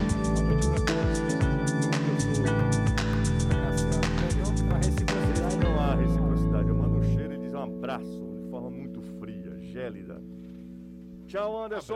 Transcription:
0.00 1.41 D3 medium
0.00 0.87 E3 medium
0.00 0.49 G3 medium
0.00 0.88 A3 medium
0.00 0.86 D4 medium
0.00 5.63 D4 medium
0.00 0.89 G4 medium
0.00 0.89 B4 medium
0.00 5.63 D5 medium
0.09 0.18 A1 loud
0.09 kick medium
0.09 shaker medium
0.24 0.64 A1 medium
0.24 shaker soft
0.36 shaker soft
0.50 0.61 A4 medium
0.50 darbuka dum medium
0.61 0.71 D2 loud
0.61 darbuka ka medium
0.61 shaker medium
0.77 kick medium
0.77 shaker soft
0.87 1.37 E3 medium
0.87 1.38 A3 medium
0.87 1.38 D4 medium
0.87 1.02 E4 medium
0.87 1.38 G4 medium
0.87 1.38 B4 loud
0.87 clap loud
0.87 shaker soft
1.03 kick loud
1.14 darbuka ka soft
1.14 shaker medium
1.29 1.40 C#4 medium
1.29 shaker soft
1.39 2.43 D3 medium
1.39 2.42 E3 medium
1.39 2.43 A3 medium
1.39 2.44 G4 medium
1.39 2.44 B4 medium
1.39 kick loud
1.39 darbuka dum loud
1.39 shaker soft
1.66 darbuka tek soft
1.66 shaker medium
1.82 shaker soft
1.94 clap medium
1.94 shaker soft
2.20 2.28 A1 loud
2.20 shaker medium
2.34 3.27 A1 medium
2.34 shaker soft
2.44 3.47 E3 medium
2.44 3.48 A3 medium
2.44 3.48 D4 medium
2.44 3.49 G4 medium
2.44 shaker soft
2.48 3.49 B4 medium
2.59 darbuka tek medium
2.59 darbuka dum medium
2.72 shaker medium
2.86 kick loud
2.86 darbuka ka soft
2.86 darbuka tek medium
2.86 shaker soft
2.99 clap medium
2.99 shaker soft
3.13 darbuka tek medium
3.25 4.23 E1 medium
3.25 shaker medium
3.39 darbuka ka soft
3.39 shaker soft
3.50 5.05 E3 medium
3.50 5.06 A3 medium
3.50 5.07 D4 medium
3.50 5.07 G4 medium
3.50 kick loud
3.50 darbuka dum medium
3.50 shaker soft
3.54 5.08 B4 medium
3.78 darbuka ka soft
3.78 shaker medium
3.92 darbuka tek soft
3.92 shaker soft
4.04 clap medium
4.04 shaker soft
4.19 clap soft
4.30 4.39 A1 loud
4.30 kick medium
4.30 shaker medium
4.45 4.85 A1 medium
4.45 shaker soft
4.57 shaker soft
4.70 darbuka tek medium
4.70 darbuka dum medium
4.83 4.92 D2 medium
4.83 darbuka ka soft
4.83 shaker medium
4.97 kick medium
4.97 shaker soft
5.09 5.59 E3 medium
5.09 5.59 A3 medium
5.09 5.59 D4 medium
5.09 5.59 G4 medium
5.09 5.60 B4 medium
5.09 clap medium
5.09 shaker soft
5.24 kick loud
5.24 darbuka ka soft
5.35 kick medium
5.35 darbuka ka soft
5.35 shaker medium
5.50 shaker soft
5.59 7.16 A1 medium
5.59 9.57 F#3 medium
5.59 9.58 B3 medium
5.59 9.60 E4 medium
5.59 kick loud
5.64 9.61 A4 medium
5.64 9.63 C#5 medium

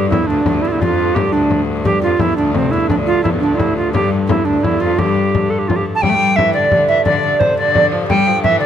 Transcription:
0.00 0.12 G2 medium
0.00 1.85 G2 medium
0.00 1.86 D3 medium
0.00 0.13 G3 medium
0.09 0.28 E2 medium
0.09 0.30 E3 medium
0.09 0.28 E4 medium
0.09 frame drum medium
0.27 0.45 D2 medium
0.27 0.46 D3 medium
0.27 0.63 D4 medium
0.27 frame drum soft
0.46 0.65 D2 medium
0.46 0.64 D3 medium
0.46 frame drum medium
0.62 0.71 E2 medium
0.62 0.82 E3 medium
0.62 0.69 E4 medium
0.68 0.82 E4 medium
0.68 0.73 F4 medium
0.72 0.76 E2 medium
0.80 1.18 F2 medium
0.80 1.18 F3 medium
0.80 1.16 F4 medium
0.80 frame drum medium
0.99 frame drum soft
1.15 1.33 G2 medium
1.15 1.34 G3 medium
1.15 1.34 G4 medium
1.15 frame drum medium
1.32 1.87 D2 medium
1.32 1.87 D3 medium
1.32 1.61 D4 medium
1.32 frame drum soft
1.51 frame drum medium
1.67 frame drum soft
1.84 6.03 G2 medium
1.84 2.02 G2 medium
1.84 6.03 D3 medium
1.84 2.03 G3 medium
1.84 2.01 G4 medium
1.84 frame drum medium
2.02 2.19 F2 medium
2.02 2.16 F3 medium
2.02 2.21 F4 medium
2.17 2.21 F3 soft
2.17 2.36 E4 medium
2.17 frame drum medium
2.21 2.37 E2 medium
2.21 2.38 E3 medium
2.37 2.57 D2 medium
2.37 2.73 D3 medium
2.37 2.53 D4 medium
2.37 frame drum soft
2.54 2.72 C3 medium
2.54 2.72 C4 medium
2.54 frame drum medium
2.71 2.83 E2 medium
2.71 2.91 E3 medium
2.71 2.88 E4 medium
2.71 frame drum soft
2.83 2.92 E2 medium
2.89 3.25 D2 medium
2.89 3.25 D3 medium
2.89 2.95 D4 medium
2.89 frame drum medium
3.06 3.23 F4 medium
3.23 3.44 E2 medium
3.23 3.43 E3 medium
3.23 3.29 E4 medium
3.23 frame drum medium
3.40 3.96 D2 medium
3.40 3.60 D3 medium
3.40 3.56 D4 medium
3.40 frame drum soft
3.55 3.76 E4 medium
3.55 3.59 F4 medium
3.59 3.96 E3 medium
3.59 frame drum medium
3.77 3.92 F4 medium
3.77 frame drum soft
3.92 4.12 G2 medium
3.92 4.10 G3 medium
3.92 4.09 G4 medium
3.92 frame drum medium
4.27 4.37 E2 medium
4.27 4.45 E3 medium
4.27 4.46 E4 medium
4.27 frame drum medium
4.45 4.63 D2 medium
4.45 4.80 D3 medium
4.45 4.65 D4 medium
4.45 frame drum soft
4.63 4.81 E2 medium
4.63 4.82 E4 medium
4.63 frame drum medium
4.80 4.98 F2 medium
4.80 4.98 F3 medium
4.80 5.00 F4 medium
4.80 frame drum soft
4.99 5.47 G2 medium
4.99 5.46 G3 medium
4.99 5.52 G4 medium
4.99 frame drum medium
5.17 frame drum soft
5.35 frame drum medium
5.50 5.60 A4 medium
5.59 5.69 G4 medium
5.68 5.77 F4 medium
5.68 frame drum medium
5.76 5.85 G4 medium
5.95 6.03 A5 medium
6.00 8.65 G2 medium
6.00 8.65 D3 medium
6.00 6.11 G3 medium
6.00 6.33 G4 medium
6.00 6.37 G5 loud
6.00 frame drum medium
6.09 6.16 A3 medium
6.15 6.36 G3 medium
6.36 6.57 E3 medium
6.36 6.53 E4 medium
6.36 6.53 E5 medium
6.36 frame drum medium
6.53 6.72 D3 medium
6.53 6.86 D4 medium
6.53 6.86 D5 medium
6.53 frame drum soft
6.71 6.88 D3 medium
6.71 frame drum medium
6.88 6.97 E3 medium
6.88 7.05 E4 medium
6.88 7.04 E5 medium
6.88 frame drum soft
7.05 7.22 D3 medium
7.05 7.22 D4 medium
7.05 7.41 D5 loud
7.05 frame drum medium
7.23 7.39 D3 medium
7.23 7.39 D4 medium
7.39 7.47 C3 medium
7.39 7.57 C4 medium
7.39 7.57 C5 medium
7.39 frame drum medium
7.46 7.57 C3 medium
7.46 7.51 D3 medium
7.57 7.93 D3 medium
7.57 8.09 D4 medium
7.57 7.86 D5 medium
7.57 frame drum soft
7.75 frame drum medium
7.92 8.08 F3 medium
7.92 frame drum soft
8.09 8.29 G3 medium
8.09 8.42 G4 medium
8.09 8.41 G5 loud
8.09 frame drum medium
8.27 8.43 F3 medium
8.43 8.62 E3 medium
8.43 8.62 E4 medium
8.43 8.59 E5 medium
8.43 frame drum medium
8.59 8.65 D3 medium
8.59 8.65 D4 medium
8.59 8.65 D5 medium
8.59 frame drum soft

